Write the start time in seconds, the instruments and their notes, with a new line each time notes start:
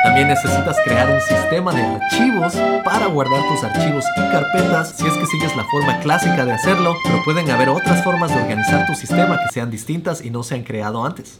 Already playing: accordion F#5
0.06 steel-string acoustic guitar F#2 C3 F#3 A3 D#4 F#4
0.35 accordion F5
0.46 steel-string acoustic guitar F#2 C3 F#3 A3 D#4 F#4
0.77 accordion D#5
0.88 steel-string acoustic guitar F#2 C3 F#3 A3 D#4 F#4
1.29 steel-string acoustic guitar F#2 C3 F#3 A3 D#4 F#4
1.71 steel-string acoustic guitar C3 G3 A#3 E4 G4, accordion A5
2.01 accordion G5
2.11 steel-string acoustic guitar C3 G3 A#3 E4 G4
2.41 accordion F5
2.52 steel-string acoustic guitar C3 G3 A#3 E4 G4, accordion E5
2.83 accordion G5
2.94 steel-string acoustic guitar C3 G3 A#3 E4 G4, accordion C6
3.24 accordion B5
3.35 steel-string acoustic guitar E3 B3 D4 G4
3.64 accordion G5
3.74 steel-string acoustic guitar E3 B3 D4 G4
3.79 accordion E5
4.05 accordion F5
4.16 steel-string acoustic guitar A2 F3 G3 C#4 F4 A4
4.58 steel-string acoustic guitar A2 F3 G3 C#4 F4 A4
4.99 steel-string acoustic guitar D3 F3 C4 D4 A4, accordion D6
5.29 accordion C6
5.40 steel-string acoustic guitar D3 F3 C4 D4 A4
5.69 accordion A#5
5.81 steel-string acoustic guitar D3 F3 C4 D4 A4, accordion A5
6.10 accordion G5
6.22 steel-string acoustic guitar D3 F3 C4 D4 A4
6.51 accordion A5
6.63 steel-string acoustic guitar D3 F3 C4 D4 A4, accordion D6
6.93 accordion C6
7.04 steel-string acoustic guitar D3 F3 C4 D4 A4
7.46 steel-string acoustic guitar D3 F3 C4 D4 A4, accordion A5
7.76 accordion G5
7.86 steel-string acoustic guitar D3 F3 C4 D4 A4
8.16 accordion A5
8.28 steel-string acoustic guitar G2 D3 F3 B3 D4 G4, accordion A5
8.57 accordion G5
8.67 steel-string acoustic guitar G2 D3 F3 B3 D4 G4
9.09 steel-string acoustic guitar G2 D3 F3 B3 D4 G4, accordion F5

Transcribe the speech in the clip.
También necesitas crear un sistema de archivos para guardar tus archivos y carpetas si es que sigues la forma clásica de hacerlo, pero pueden haber otras formas de organizar tu sistema que sean distintas y no se han creado antes.